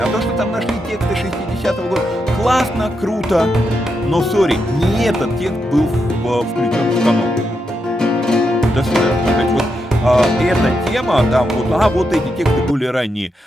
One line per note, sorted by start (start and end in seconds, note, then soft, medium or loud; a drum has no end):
0.00 0.53 A#2 medium
0.00 0.04 F3 soft
0.00 0.04 A#3 soft
0.00 0.05 C#4 soft
0.00 0.05 F4 medium
0.00 0.05 C5 medium
0.05 0.36 A#2 medium
0.05 0.36 F3 medium
0.05 0.37 A#3 medium
0.05 0.37 C#4 medium
0.05 0.37 F4 medium
0.05 0.84 C5 medium
0.05 0.37 C5 medium
0.05 cajon slap medium
0.21 1.04 A#3 soft
0.21 cajon bass medium
0.37 0.67 A#2 medium
0.37 0.68 F3 medium
0.37 0.68 A#3 medium
0.37 0.99 C#4 soft
0.37 0.68 C#4 medium
0.37 0.68 F4 medium
0.37 0.69 C5 medium
0.53 1.00 F2 medium
0.69 muted nylon-string guitar stroke soft
0.69 cajon bass medium
0.69 cajon slap medium
0.85 1.00 A#3 soft
0.85 1.01 C#4 soft
0.85 1.00 F4 soft
0.85 1.00 C5 soft
0.85 1.01 C#5 medium
1.00 1.16 F2 soft
1.00 1.49 F2 medium
1.00 1.16 A#2 soft
1.00 1.16 F3 medium
1.00 1.16 A#3 medium
1.00 1.16 C4 medium
1.00 1.15 F4 medium
1.00 1.16 C5 medium
1.00 cajon bass medium
1.16 1.31 F3 soft
1.16 1.32 A#3 soft
1.16 1.32 C4 soft
1.16 1.32 F4 soft
1.16 1.64 A#4 medium
1.16 cajon slap soft
1.32 1.47 F3 soft
1.32 1.48 A#3 soft
1.32 1.48 C4 soft
1.32 1.47 F4 soft
1.32 cajon slap medium
1.48 1.81 A#2 soft
1.48 1.63 F3 soft
1.48 1.63 A#3 soft
1.48 1.64 C4 soft
1.48 1.64 F4 soft
1.48 cajon bass medium
1.64 1.96 C5 medium
1.64 muted nylon-string guitar stroke soft
1.64 cajon slap soft
1.80 2.27 F2 medium
1.96 2.26 A#4 medium
1.96 cajon slap medium
2.12 2.27 F3 soft
2.12 2.28 A#3 soft
2.12 2.27 C4 soft
2.12 2.27 F4 soft
2.12 cajon slap soft
2.27 2.43 F2 medium
2.27 2.76 F2 medium
2.27 2.43 A#2 soft
2.27 2.44 F3 medium
2.27 2.44 A#3 medium
2.27 2.43 C4 medium
2.27 2.43 F4 medium
2.27 2.43 C5 medium
2.27 cajon bass medium
2.43 2.58 F3 soft
2.43 2.59 A#3 soft
2.43 2.59 C4 soft
2.43 2.59 F4 soft
2.43 2.59 A#4 medium
2.59 2.75 F3 soft
2.59 2.75 A#3 soft
2.59 2.75 C4 soft
2.59 3.39 F4 medium
2.59 2.74 F4 soft
2.59 cajon slap medium
2.75 3.07 A#2 soft
2.75 2.90 F3 soft
2.75 2.90 A#3 soft
2.75 2.91 C4 soft
2.75 2.91 F4 soft
2.75 cajon bass medium
2.91 muted nylon-string guitar stroke soft
3.07 3.23 F2 soft
3.23 3.38 F#2 medium
3.23 cajon bass medium
3.23 cajon slap medium
3.38 3.55 A2 medium
3.38 3.54 F3 soft
3.38 3.54 A#3 soft
3.38 3.55 C4 soft
3.38 3.54 F4 soft
3.38 3.71 A4 medium
3.54 4.34 A#2 medium
3.54 3.69 A#2 medium
3.54 3.60 F3 medium
3.54 3.61 A#3 medium
3.54 3.61 C#4 medium
3.54 3.61 F4 medium
3.54 3.61 C5 medium
3.54 cajon bass medium
3.62 3.64 F3 soft
3.62 3.65 A#3 soft
3.62 3.65 C#4 soft
3.62 3.66 F4 soft
3.62 3.66 C5 soft
3.66 3.69 F3 soft
3.66 3.70 A#3 medium
3.66 3.70 C#4 medium
3.66 3.70 F4 soft
3.66 3.70 C5 soft
3.70 3.86 A#2 medium
3.70 3.86 F3 medium
3.70 3.86 A#3 medium
3.70 3.87 C#4 medium
3.70 4.19 F4 medium
3.70 3.87 F4 medium
3.70 3.85 C5 medium
3.70 cajon slap soft
3.87 4.18 A#3 soft
3.87 4.18 C#4 soft
3.87 4.18 F4 soft
3.87 4.18 C5 soft
3.87 cajon slap medium
4.02 5.30 F3 medium
4.02 cajon bass medium
4.19 4.35 F#4 medium
4.19 muted nylon-string guitar stroke soft
4.19 cajon slap soft
4.34 4.49 F2 medium
4.34 4.51 F4 medium
4.50 4.66 A2 medium
4.50 4.66 A#3 soft
4.50 4.66 C#4 soft
4.50 4.65 F4 soft
4.50 4.67 F#4 medium
4.50 4.65 C5 soft
4.50 cajon bass medium
4.50 cajon slap medium
4.66 4.82 F#2 medium
4.66 4.83 A#3 soft
4.66 4.82 C#4 soft
4.66 4.82 F4 soft
4.66 6.10 F4 medium
4.66 4.82 C5 soft
4.81 4.96 F2 medium
4.81 5.78 F2 medium
4.81 4.84 C3 medium
4.81 4.87 C3 soft
4.81 4.84 F3 soft
4.81 4.88 F3 soft
4.81 4.85 A3 medium
4.81 4.88 A3 soft
4.81 4.98 C4 soft
4.81 4.85 C4 medium
4.81 4.88 C4 soft
4.81 4.89 F4 soft
4.81 cajon bass medium
4.89 4.92 C3 soft
4.89 4.92 F3 soft
4.89 4.93 A3 soft
4.89 4.93 C4 soft
4.89 4.93 F4 medium
4.93 4.97 C3 soft
4.93 4.97 F3 soft
4.93 4.97 A3 soft
4.93 4.97 C4 soft
4.93 4.98 F4 medium
4.98 5.13 F2 medium
4.98 5.13 C3 medium
4.98 5.14 F3 medium
4.98 5.14 A3 medium
4.98 5.13 C4 medium
4.98 5.14 C4 soft
4.98 5.12 F4 medium
5.14 5.45 F3 soft
5.14 5.46 A3 soft
5.14 5.46 C4 soft
5.14 6.10 C4 soft
5.14 5.45 F4 soft
5.14 cajon slap medium
5.31 6.08 F3 medium
5.31 cajon bass medium
5.46 6.08 A3 soft
5.46 muted nylon-string guitar stroke soft
5.46 cajon slap medium
5.62 6.08 C3 medium
5.77 5.93 F#2 medium
5.77 5.93 F3 soft
5.77 5.93 A3 soft
5.77 5.93 C4 soft
5.77 5.92 F4 soft
5.77 cajon bass medium
5.93 6.09 A2 medium
5.93 6.09 F3 soft
5.93 6.09 A3 soft
5.93 6.09 C4 soft
5.93 6.09 F4 soft
5.93 cajon bass medium
6.09 6.25 A#2 medium
6.09 6.25 F3 medium
6.09 6.25 A#3 medium
6.09 6.25 C#4 medium
6.09 6.24 F4 medium
6.09 muted nylon-string guitar stroke medium
6.25 6.40 A#3 soft
6.25 6.41 C#4 soft
6.25 6.41 F4 soft
6.41 6.72 F3 soft
6.41 6.73 A#3 medium
6.41 6.72 C#4 medium
6.41 6.73 F4 medium
6.41 muted nylon-string guitar stroke medium
6.55 6.71 A#3 soft
6.55 6.72 C#4 soft
6.55 6.72 F4 medium
6.71 7.03 A#2 medium
6.71 6.90 F3 medium
6.71 6.90 A#3 medium
6.71 6.90 C#4 loud
6.71 6.90 F4 loud
6.71 muted nylon-string guitar stroke medium
6.88 6.94 F3 medium
6.88 7.21 A#3 soft
6.88 6.94 A#3 medium
6.88 7.20 C#4 soft
6.88 6.95 C#4 medium
6.88 7.19 F4 soft
6.88 6.95 F4 medium
6.95 6.98 F3 medium
6.95 6.99 A#3 medium
6.95 6.99 C#4 medium
6.95 7.00 F4 medium
7.00 7.04 F3 medium
7.00 7.04 A#3 medium
7.00 7.04 C#4 medium
7.00 7.05 F4 medium
7.04 7.20 A#2 medium
7.04 7.20 F3 medium
7.04 7.20 A#3 medium
7.04 7.20 C#4 loud
7.04 7.20 F4 medium
7.20 7.36 A#3 soft
7.20 7.37 A#3 soft
7.20 7.36 C#4 soft
7.20 7.37 C#4 soft
7.20 7.36 F4 soft
7.20 7.36 F4 medium
7.37 7.52 A#2 medium
7.37 7.52 F3 medium
7.37 7.52 A#3 medium
7.37 7.53 C#4 medium
7.37 7.51 F4 medium
7.37 muted nylon-string guitar stroke medium
7.52 7.68 A#3 soft
7.52 7.68 C#4 soft
7.52 7.68 F4 soft
7.68 7.98 F3 soft
7.68 7.99 A#3 soft
7.68 7.99 C#4 soft
7.68 7.99 F4 soft
7.68 muted nylon-string guitar stroke medium
7.84 7.99 A#3 soft
7.84 8.00 C#4 soft
7.84 7.99 F4 soft
7.99 8.30 A#2 medium
7.99 8.21 F3 medium
7.99 8.21 A#3 medium
7.99 8.22 C#4 medium
7.99 8.22 F4 loud
7.99 muted nylon-string guitar stroke medium
8.16 8.47 A#3 soft
8.16 8.47 C#4 soft
8.16 8.46 F4 soft
8.22 8.26 F3 medium
8.22 8.26 A#3 medium
8.22 8.27 C#4 medium
8.22 8.27 F4 medium
8.27 8.30 F3 medium
8.27 8.30 A#3 medium
8.27 8.31 C#4 medium
8.27 8.31 F4 medium
8.31 8.47 A#2 medium
8.31 8.47 F3 medium
8.31 8.47 A#3 medium
8.31 8.46 C#4 medium
8.31 8.45 F4 medium
8.46 8.63 A#3 soft
8.46 8.63 C#4 medium
8.46 8.63 C#4 soft
8.46 8.62 F4 soft
8.46 8.63 F4 soft
8.63 8.78 F2 medium
8.63 8.79 C3 medium
8.63 8.79 F3 medium
8.63 8.79 A3 medium
8.63 8.78 C4 medium
8.63 8.78 F4 medium
8.63 muted nylon-string guitar stroke medium
8.63 cajon bass loud
8.79 8.94 F3 soft
8.79 8.94 A3 soft
8.79 8.94 C4 soft
8.79 8.95 F4 soft
8.85 8.89 C3 medium
8.85 8.89 F3 medium
8.85 8.89 A3 medium
8.85 8.89 C4 medium
8.85 8.90 F4 medium
8.90 8.93 C3 medium
8.90 8.94 F3 medium
8.90 8.94 A3 medium
8.90 8.94 C4 medium
8.90 8.94 F4 medium
8.94 9.10 F2 medium
8.94 9.10 C3 medium
8.94 9.10 F3 medium
8.94 9.10 A3 medium
8.94 9.10 C4 medium
8.94 9.08 F4 medium
8.94 muted nylon-string guitar stroke medium
8.94 cajon slap loud
9.10 9.17 F3 soft
9.10 9.25 F3 soft
9.10 9.17 A3 soft
9.10 9.26 A3 medium
9.10 9.26 C4 medium
9.10 9.17 C4 soft
9.10 9.26 F4 medium
9.10 9.18 F4 soft
9.10 cajon bass medium
9.18 9.21 C3 soft
9.18 9.21 F3 soft
9.18 9.22 A3 soft
9.18 9.22 C4 soft
9.18 9.22 F4 medium
9.22 9.42 F2 medium
9.22 9.26 C3 medium
9.22 9.42 C3 loud
9.22 9.26 F3 medium
9.22 9.26 A3 medium
9.22 9.26 C4 medium
9.22 9.27 F4 medium
9.27 9.42 F2 medium
9.27 9.42 C3 medium
9.27 9.42 F3 medium
9.27 9.43 F3 medium
9.27 9.42 A3 medium
9.27 9.43 A3 medium
9.27 9.41 C4 medium
9.27 9.42 C4 medium
9.27 9.41 F4 medium
9.27 cajon bass loud
9.27 cajon slap soft
9.42 9.58 F3 soft
9.42 9.59 F3 soft
9.42 9.58 A3 soft
9.42 9.59 A3 soft
9.42 9.58 C4 soft
9.42 9.59 C4 soft
9.42 9.58 F4 soft
9.59 muted nylon-string guitar stroke medium
9.59 cajon slap loud
9.75 9.91 F3 soft
9.75 9.91 A3 soft
9.75 9.91 C4 soft
9.75 9.90 F4 soft
9.91 10.06 F2 medium
9.91 10.06 C3 medium
9.91 10.07 F3 medium
9.91 10.07 A3 medium
9.91 10.06 C4 medium
9.91 10.06 F4 medium
9.91 muted nylon-string guitar stroke medium
9.91 cajon bass loud
10.07 10.22 F3 soft
10.07 10.22 A3 soft
10.07 10.22 C4 soft
10.07 10.22 F4 soft
10.13 10.16 C3 medium
10.13 10.16 F3 medium
10.13 10.17 A3 soft
10.13 10.17 C4 medium
10.13 10.18 F4 medium
10.17 10.21 C3 medium
10.17 10.21 F3 medium
10.17 10.22 A3 medium
10.17 10.22 C4 medium
10.17 10.22 F4 medium
10.22 10.38 F2 medium
10.22 10.38 C3 medium
10.22 10.38 F3 medium
10.22 10.38 A3 medium
10.22 10.38 C4 medium
10.22 10.37 F4 medium
10.22 muted nylon-string guitar stroke medium
10.22 cajon slap loud
10.38 10.54 F3 soft
10.38 10.45 F3 soft
10.38 10.54 A3 soft
10.38 10.45 A3 soft
10.38 10.54 C4 soft
10.38 10.45 C4 soft
10.38 10.54 F4 medium
10.38 10.46 F4 soft
10.38 cajon bass medium
10.46 10.49 C3 soft
10.46 10.50 F3 soft
10.46 10.50 A3 soft
10.46 10.50 C4 soft
10.46 10.50 F4 soft
10.51 10.70 F2 medium
10.51 10.54 C3 medium
10.51 10.70 C3 medium
10.51 10.54 F3 medium
10.51 10.55 A3 medium
10.51 10.55 C4 medium
10.51 10.55 F4 medium
10.55 10.70 F2 medium
10.55 10.70 C3 medium
10.55 10.70 F3 medium
10.55 10.70 A3 medium
10.55 10.70 C4 medium
10.55 10.69 F4 medium
10.55 cajon bass loud
10.55 cajon slap soft
10.70 10.86 F3 soft
10.70 10.85 F3 soft
10.70 10.86 A3 soft
10.70 10.86 C4 soft
10.70 10.85 F4 soft
10.70 10.86 F4 soft
10.86 muted nylon-string guitar stroke medium
10.86 cajon slap medium
11.01 11.17 F3 soft
11.01 11.17 A3 soft
11.01 11.18 C4 soft
11.01 11.17 F4 soft
11.01 11.19 F4 medium
11.17 11.49 F2 medium
11.17 12.45 F2 medium
11.17 11.49 C3 medium
11.17 11.48 F3 medium
11.17 12.44 A3 soft
11.17 11.49 A3 medium
11.17 11.50 C4 medium
11.17 12.45 C4 soft
11.17 11.50 F4 medium
11.17 12.72 F4 soft
11.17 11.36 A#4 medium
11.17 cajon bass loud
11.35 11.51 A4 medium
11.35 cajon slap soft
11.50 11.65 F3 soft
11.50 11.65 A3 soft
11.50 11.65 C4 soft
11.50 11.64 F4 soft
11.50 11.83 A4 medium
11.50 cajon slap medium
11.65 11.81 F3 soft
11.65 11.81 A3 soft
11.65 11.81 C4 soft
11.65 11.81 F4 soft
11.65 cajon bass medium
11.81 12.14 C5 medium
11.81 muted nylon-string guitar stroke soft
11.81 cajon bass medium
11.81 cajon slap soft
11.97 12.14 F3 soft
11.97 12.14 A3 soft
11.97 12.13 C4 soft
11.97 12.12 F4 soft
11.97 cajon slap soft
12.13 12.45 F3 soft
12.13 12.45 C4 soft
12.13 12.45 F4 soft
12.13 12.46 A#4 medium
12.13 cajon slap loud
12.45 12.72 F2 medium
12.45 12.72 A#2 medium
12.45 12.72 F3 medium
12.45 12.72 A#3 medium
12.45 12.72 C#4 medium
12.45 12.72 F4 medium
12.45 12.67 A4 medium
12.45 cajon bass loud
12.68 12.72 A#4 medium